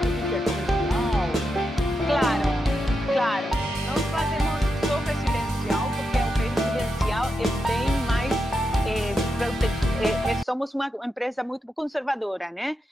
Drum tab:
CC |--------|--------|x-------|--------|
HH |o-o-o-o-|o-o-o---|-ooooooo|oooooooo|
SD |--o---o-|--o-----|--o---o-|--o---o-|
BD |o--ooo--|o--ooo--|o---oo--|o---oo--|

CC |--------|--------|
HH |oooooooo|oooooooo|
SD |--o---o-|--o---o-|
BD |o---oo--|o---oo--|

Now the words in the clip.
O que é comercial? Claro, ah. claro. Nós fazemos só residencial porque o residencial é bem mais é, é, somos uma empresa muito conservadora, né?